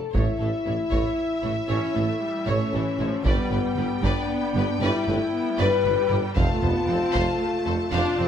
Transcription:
Already playing: french horn section A4
0.13 tuba A1, double bass section A1, cello section A2, french horn section E4, violin section C#5 E5, taiko
0.39 double bass section A1, tuba A1, cello section A2, violin section A4 C#5
0.65 tuba A1, double bass section A1, cello section A2, violin section E4 C#5
0.90 double bass section A1, tuba A1, cello section A2, violin section C#5, taiko
1.42 double bass section A1, tuba A1, cello section A2, violin section E4 C#5
1.68 tuba A1, double bass section A1, cello section A2, viola section C#4, french horn section E4, violin section C#5
1.95 tuba A1, double bass section A1, cello section A2, viola section A3, violin section A4 C#5
2.22 viola section G3
2.46 tuba A1, double bass section A1, cello section A2, viola section A3, french horn section C#4, violin section C#5
2.73 tuba A1, double bass section A1, cello section A2, viola section E3, violin section A4 C#5
2.98 tuba A1, double bass section A1, cello section A2, viola section F3, violin section E4 C#5
3.23 tuba G1, double bass section G1, cello section G2, viola section G3, french horn section B3, violin section B4 D5 G5, taiko
3.49 tuba G1, double bass section G1, cello section G2, violin section B4
3.76 tuba G1, double bass section G1, cello section G2, violin section G4 B4
4.03 tuba G1, double bass section G1, cello section G2, viola section B3, french horn section D4, violin section B4 D5, taiko
4.55 double bass section G1, tuba G1, cello section G2, violin section G4 B4
4.81 tuba G1, double bass section G1, cello section G2, viola section G3, french horn section E4, violin section B4 D5
5.06 tuba G1, double bass section G1, cello section G2, viola section A3, violin section B4
5.32 viola section B3
5.57 tuba G1, double bass section G1, cello section G2, viola section G3, violin section B4 D5, french horn section B4
5.83 tuba G1, double bass section G1, cello section G2, violin section B4
6.08 double bass section G1, tuba G1, cello section G2, violin section G4 B4
6.35 tuba F1, double bass section F1, cello section F2, viola section A3, french horn section F4, violin section C5 F5 A5, taiko
6.61 double bass section F1, tuba F1, cello section F2, viola section B3, violin section C5, taiko low
6.87 double bass section F1, tuba F1, cello section F2, viola section C4, violin section A4 C5
7.12 double bass section F1, tuba F1, cello section F2, viola section A3, violin section C5 F5, taiko
7.66 double bass section F1, tuba F1, cello section F2, violin section A4 C5
7.91 double bass section F1, tuba F1, cello section F2, viola section D4, french horn section F4, violin section C5 F5
8.19 double bass section F1, tuba F1, cello section F2, viola section C4, violin section C5

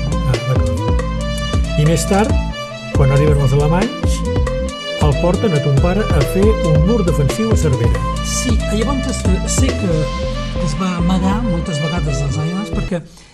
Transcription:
Already playing: 808-style bass A1, analog synth pad B2 C3 A3, violin section D5 D6
0.12 808-style bass A1, violin section C5 C6, closed hi-hat
0.34 violin section D5 D6, snare, closed hi-hat
0.56 808-style bass E2, violin section C5 C6, kick
0.66 closed hi-hat
0.77 808-style bass A2, violin section B4 B5, closed hi-hat
0.88 808-style bass A1, kick
0.99 violin section C5 C6, cross-stick, closed hi-hat
1.20 violin section D5 D6, closed hi-hat
1.53 808-style bass A1, kick, closed hi-hat
1.64 violin section E5 E6, closed hi-hat
1.86 violin section D5 D6, soft synth lead E5, cross-stick, closed hi-hat
2.08 808-style bass C2, closed hi-hat
2.13 closed hi-hat
2.19 closed hi-hat
2.24 closed hi-hat
2.29 808-style bass A1, violin section E5 E6, soft synth lead A5, kick, closed hi-hat
2.52 violin section D5 D6
2.73 violin section E5 E6
2.95 808-style bass F1, analog synth pad F3 C4, violin section C5 C6, kick, closed hi-hat
3.16 808-style bass C2, soft synth lead C5, closed hi-hat
3.27 808-style bass E1, kick
3.39 violin section D5 D6
3.59 808-style bass F1, violin section C5 C6, closed hi-hat
3.82 violin section D5 D6, snare, closed hi-hat
4.03 808-style bass A1, violin section C5 C6, kick
4.14 closed hi-hat
4.25 808-style bass F2, violin section B4 B5, closed hi-hat
4.36 808-style bass F1, kick
4.47 violin section C5 C6, cross-stick, closed hi-hat
4.58 808-style bass C2
4.69 analog synth pad E3 E4 G#4 B4, violin section D5 D6, closed hi-hat
5.01 808-style bass G#1, kick, closed hi-hat
5.12 violin section E5 E6, closed hi-hat
5.34 808-style bass G#2, violin section D5 D6, soft synth lead E5, closed hi-hat
5.56 closed hi-hat
5.77 808-style bass E1, soft synth lead B4, violin section E5 E6, kick, closed hi-hat
5.98 soft synth lead C5, violin section D5 D6
6.10 808-style bass D1, kick
6.21 soft synth lead B4, violin section E5 E6, cross-stick, snare, closed hi-hat
6.42 808-style bass A1, analog synth pad B2 C3 A3, violin section C5 C6, kick, closed hi-hat
6.64 soft synth lead C5, closed hi-hat
6.75 808-style bass A1, kick
6.86 violin section D5 D6
7.08 808-style bass A1, violin section C5 C6, closed hi-hat
7.29 violin section D5 D6, snare, closed hi-hat
7.51 808-style bass E2, violin section C5 C6, kick
7.62 closed hi-hat
7.73 808-style bass A2, violin section B4 B5, closed hi-hat
7.84 808-style bass A1, kick
7.95 violin section C5 C6, cross-stick, closed hi-hat
8.16 violin section D5 D6, closed hi-hat
8.49 808-style bass A1, kick, closed hi-hat
8.60 violin section E5 E6, closed hi-hat
8.82 violin section D5 D6, soft synth lead E5, cross-stick, closed hi-hat
9.03 808-style bass C2, closed hi-hat
9.09 closed hi-hat
9.14 closed hi-hat
9.20 closed hi-hat
9.25 808-style bass A1, violin section E5 E6, soft synth lead A5, kick, closed hi-hat
9.47 violin section D5 D6
9.58 808-style bass E2, kick
9.68 violin section E5 E6, cross-stick, snare, open hi-hat
9.79 808-style bass A2
9.90 808-style bass F1, analog synth pad F3 A3 C4, violin section C5 C6, downlifter
10.12 808-style bass C2
10.23 808-style bass E1
10.34 violin section D5 D6
10.55 808-style bass F1, violin section C5 C6
10.77 violin section D5 D6
10.99 808-style bass A1, violin section C5 C6
11.21 808-style bass F2, violin section B4 B5
11.32 808-style bass F1
11.43 violin section C5 C6
11.53 808-style bass C2
11.64 analog synth pad E3 E4 G#4 B4, violin section D5 D6
11.97 808-style bass G#1
12.08 violin section E5 E6
12.29 808-style bass G#2, violin section D5 D6
12.73 808-style bass E1, violin section E5 E6

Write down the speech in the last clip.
no? Ah, d'acord. I més tard, quan arriben els alemanys, el porten a ton pare a fer un mur defensiu a Cervera. Sí, llavors eh, sé que, que es va amagar moltes vegades dels alemanys perquè